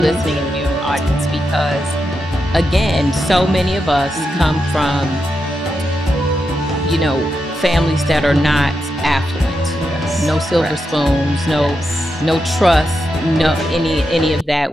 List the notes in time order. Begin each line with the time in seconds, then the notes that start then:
Already playing: D2 D3 A3 D4 F#4
0.00 E5, floor tom, mid tom
0.20 D3 A3 D4 C#5, shaker
0.25 F#4, snare
0.63 D3 A3 D4 D5, kick, shaker
0.67 F#4
0.85 A3 D4 F#4 E5, floor tom
1.06 D3 D5, kick, floor tom, shaker
1.26 A3 D4 F#4, floor tom
1.47 D3 A3 D4 F#4 E5, shaker
1.68 A3 D4 F#4 D5, floor tom, mid tom
1.89 D3 A3 D4 F#4, shaker
2.10 A3 D4 F#4, floor tom, mid tom
2.31 B1 D3 A3 D4 F#4, floor tom, shaker
2.52 C#2 A3 D4 F#4
2.73 D2 D3 A3 D4 F#4 E5, kick, floor tom, shaker
3.14 D2 D3 A3 D4 F#4, mid tom, shaker
3.37 F#5, floor tom
3.56 D3 A3 D4 F#4, shaker
3.97 D3 A3 D4 F#4, shaker
4.01 G#5
4.18 A3 D4 F#4
4.40 D3, kick, floor tom, shaker
4.60 A3 D4 F#4
4.80 D3 A3 D4 F#4, floor tom, shaker
4.84 F#5
5.01 A3 D4 F#4, floor tom, mid tom
5.06 E5
5.18 D3 E5
5.23 A3 D4 F#4 D5, shaker
5.43 A3 D4 F#4
5.64 D3 A3 D4 F#4 C#5, floor tom, shaker
5.85 A3 D4 F#4
6.05 D2 D3 A3 D4 F#4 B4, kick, floor tom, shaker
6.47 D2 D3 A3 D4 F#4 A4, mid tom, shaker
6.69 floor tom
6.89 D3 A3 D4 F#4, shaker
7.31 D3 A3 D4 F#4 C#5, shaker
7.52 A3 D4 F#4 D5
7.73 D3, kick, floor tom, shaker
7.94 A3 D4 F#4
8.13 D3 A3 D4 F#4, floor tom, shaker
8.34 A3 D4 F#4, floor tom, mid tom
8.55 D3 A3 D4 F#4, shaker
8.76 A3 D4 F#4
8.97 D3 A3 D4 F#4, floor tom, shaker
9.18 A3 D4 F#4
9.38 E2 E3 G#3 B3 E4, kick, floor tom, shaker
9.43 C#5
9.80 E2 E3 G#3 B3 E4 D5, mid tom, shaker
10.02 floor tom
10.22 E3 G#3 B3 E4 E5, shaker
10.44 F#5
10.63 E3 G#3 B3 E4, shaker
10.84 G#3 B3 E4 G#5
11.06 E3, kick, floor tom, shaker
11.26 G#3 B3 E4
11.47 E3 G#3 B3 E4, floor tom, shaker
11.67 G#3 B3 E4, floor tom, mid tom
11.88 E3 G#3 B3 E4 F#5, shaker
12.10 G#3 B3 E4
12.17 E5
12.30 E3 G#3 B3 E4, floor tom, shaker
12.45 F#5
12.52 G#3 B3 E4
12.72 E2 E3 G#3 B3 E4 F#5, kick, floor tom, shaker
13.01 E5
13.14 E2 E3 G#3 B3 E4, mid tom, shaker
13.27 D5
13.36 floor tom, mid tom
13.55 E3 G#3 B3 E4, snare, shaker
13.83 C#5
13.96 E3 G#3 B3 E4, kick, shaker
14.10 B4
14.17 G#3 B3 E4, floor tom
14.38 C#5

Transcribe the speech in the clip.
listening and viewing audience because Mhm. again, so Uh-huh. many of us Mhm. come from, you know, families that are Mhm. not affluent. yes, No silver correct. spoons, no Yes. no trust, no Yeah. any any of that.